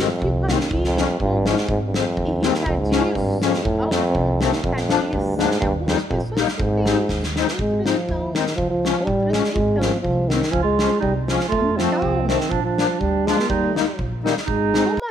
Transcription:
0.00 F2
0.22 C2, kick
0.48 D#2 D#3 G#3 C4, snare
0.60 snare
0.71 C#2 F2, kick
0.84 F2, snare
0.96 F3 G#3 C#4, snare
1.20 G#1 G2, kick
1.45 G#2 F3 G#3 C#4, snare
1.57 snare
1.69 G#1 G#2, kick
1.87 G2
1.93 F2 D#3 G#3 C4, snare
2.17 D#2, kick
2.42 D#2 D#3 G#3 C4, snare
2.54 snare
2.66 C#2 F2, kick
2.80 G#2
2.92 F3 G#3 C#4, snare
3.15 G#1 G2, kick
3.40 F2 F3 G#3 C#4, snare
3.54 snare
3.63 F2 A2, kick
3.90 F2 F3 A3 C4, snare
4.15 C2, kick
4.40 D#2 F3 A3 C4, snare
4.52 snare
4.63 A#1 F2, kick
4.75 F2, snare
4.88 F3 A#3 D4, snare
5.12 D2 G2, kick
5.37 G#2 F3 A#3 D4, snare
5.51 snare
5.60 D#2 G2, kick
5.86 F2 G3 A#3 D#4, snare
6.09 A#1 F2, kick
6.36 G3 A#3 D#4, snare
6.48 snare
6.57 G#1 G#2, kick
6.86 G#3 C4 D#4, snare
7.09 D#2, kick, snare
7.23 snare
7.36 G#3 C4 D#4, snare
7.48 snare
7.59 G#1 G#3, kick
7.85 F3 G#3 C4 D#4, snare
8.09 D#2, kick
8.34 D#3 G#3 C4 D#4, snare
8.47 snare
8.56 C#2 F3, kick
8.70 F3
8.85 F3 G#3 C#4, snare
9.05 A1 G3, kick
9.31 F3 G#3 C#4, snare
9.44 snare
9.53 G#1 G#3, kick
9.79 D#3 F3 G#3 C4, snare
10.01 C2 F3, kick
10.28 D#3 G#3 C4, snare
10.42 snare
10.50 C#2 F3 C#4, kick
10.62 G#3 F4
10.79 F3 G#3 C#4, snare
10.99 C2 G3 D#4, kick
11.26 F3 G#3 C#4, snare
11.30 C#4
11.40 snare
11.48 A3 F4
11.52 F2, kick
11.76 F3 A3 C4, snare
11.81 C4
12.02 C2, kick
12.27 D#3 F3 A3 C4, snare
12.40 snare
12.50 A#1 F3 D4, kick
12.63 F3 D4
12.77 F3 A#3 D4, snare
13.00 D2 G3 D4, kick
13.26 F3 G#3 A#3 D4 F4, snare
13.39 snare
13.48 D#2 G3 D#4, kick
13.75 G3 A#3 D#4, snare
13.99 A#1, kick
14.24 D#3 G3 A#3 C4 D#4, snare
14.37 snare
14.46 G#1 G#3 D#4, kick
14.73 G#3 C4 D#4, snare

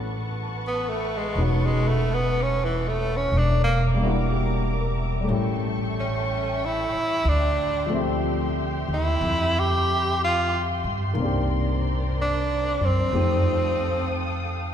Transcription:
Already playing: A1 A3 B3 C#4 E4 F#4 B4 F#5 A5 C#6
0.67 B3
0.89 A3
1.18 G#3
1.35 E1 C#4 D#4 F#4
1.43 F#3
1.65 G#3
1.88 A3
2.14 B3
2.42 C#4
2.64 E3
2.88 A3
3.17 C#4
3.32 E1 A#4 E5 A#5 D6
3.38 D4
3.64 A#3
3.94 G3 A#3
4.00 D4 E4
4.05 F#4
4.32 G4
4.80 A#4
5.21 G3 A3
5.26 A1 C#4 E4 A4 G5 C#6
5.32 G4
6.00 C#4
6.65 E4
6.94 muted upright bass stroke
7.25 D2 D4
7.29 G4 G5 C6
7.86 F3 A3
7.91 C4 E5
7.97 G4
8.89 D#2
8.94 E4
9.21 F2
9.59 G4
10.24 F4
10.84 G2
11.13 C2 D#3 A#3
11.19 C4 D4 A#4 C5 D5
11.24 G4
12.22 D4
12.81 F#2
12.85 C4
13.10 F2 F3 A3 A4 F5 G5 D#6
13.15 C4 D#4 G4

